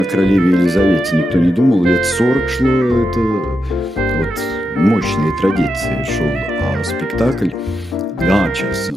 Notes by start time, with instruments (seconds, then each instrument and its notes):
0.00 clarinet B4
0.11 upright piano A3 D4 F4
0.24 upright bass A1
0.38 clarinet A4
0.52 upright piano A3 D4 F4, clarinet C5
0.65 clarinet D5
0.77 upright bass D2, upright piano A3 D4 F4, clarinet D5
1.18 upright piano A3 D4 F4
1.30 upright bass A1
1.58 upright piano A3 D4 F4
1.83 upright bass F1, upright piano A3 C4 F4, clarinet C5
2.12 clarinet A#4
2.25 upright piano A3 C4 F4
2.37 upright bass C2
2.64 upright piano A3 C4 D4, clarinet A4
2.82 clarinet G4
2.90 upright bass F1, upright piano A3 C4 F4, clarinet F4
3.30 upright piano A3 C4 G4
3.43 upright bass C2
3.70 upright piano A3 C4 F4
3.96 upright bass G1, upright piano A#3 D4 G4, clarinet C5
4.23 clarinet A#4
4.30 clarinet A4
4.36 upright piano A#3 D4 G4, clarinet A#4
4.50 upright bass D2
4.76 upright piano A#3 D4 G4, clarinet A4
5.01 upright bass G1, upright piano A#3 D4 G4, clarinet F4
5.28 upright bass D2
5.43 upright piano A#3 D4 G4
5.51 upright bass C2, clarinet G5
5.56 clarinet F5
5.69 clarinet E5
5.81 upright bass A#1, upright piano A#3 D4 G4
5.96 clarinet E5
6.07 upright bass A#1, upright piano A#3 D4 F4, clarinet D5
6.35 clarinet E5
6.47 upright piano A#3 D4 F4, clarinet D5
6.60 upright bass F2
6.75 clarinet A#4
6.86 upright piano A#3 D4 G4, clarinet C5
7.02 clarinet A#4
7.13 upright bass A#1, upright piano A#3 D4 F4
7.53 upright piano A#3 D4 F4
7.66 upright bass F2
7.91 upright piano A#3 D4 E4
8.17 upright bass C2, upright piano G3 C4 E4, clarinet C5
8.46 clarinet A#4
8.58 upright piano G3 C4 E4
8.71 upright bass G2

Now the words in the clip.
о королеве Елизавете никто не думал. Лет 40 шло это вот мощные традиции. Шел а, спектакль The Archers